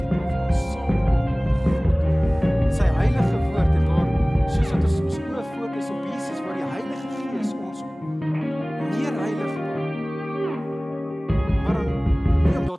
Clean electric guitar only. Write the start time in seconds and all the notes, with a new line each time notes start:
Already playing: C#3 G#3 F4
0.10 C4
0.30 F4
0.49 C#3
0.68 G#3
0.87 A#3
0.98 C4
1.08 G#3
1.26 C4
1.45 D#4
1.55 F4
1.64 A#3
1.74 C4
1.83 D#3
2.03 D#3
2.23 A#3
2.42 C#4
2.61 A#3
2.80 C#4
3.00 G4
3.19 C#4
3.37 G4
3.56 D#3
3.76 A#3
3.95 C#4
4.15 A#3
4.35 C#4
4.54 G4
4.73 C#4
4.92 G4
5.11 C#3
5.31 G#3
5.51 F4
5.89 G#3
6.08 F4
6.27 C4
6.47 F4
6.66 C#3
6.85 G#3
7.05 F4
7.24 C4
7.44 G#3
7.63 F4
7.83 C4
8.02 D#3
8.21 D#3
8.41 A#3
8.60 F4
8.69 G4
8.79 C#4
8.98 A#3
9.18 F4
9.27 G4
9.36 C#4
9.56 G4
9.75 D#3
9.95 A#3
10.14 G4
10.33 C#4
10.53 A#3
10.72 G4
10.92 C#4
11.11 G4
11.31 C#3
11.50 G#3
11.69 F4
11.88 C#4
12.06 G#3
12.26 F4
12.45 C#4
12.64 F4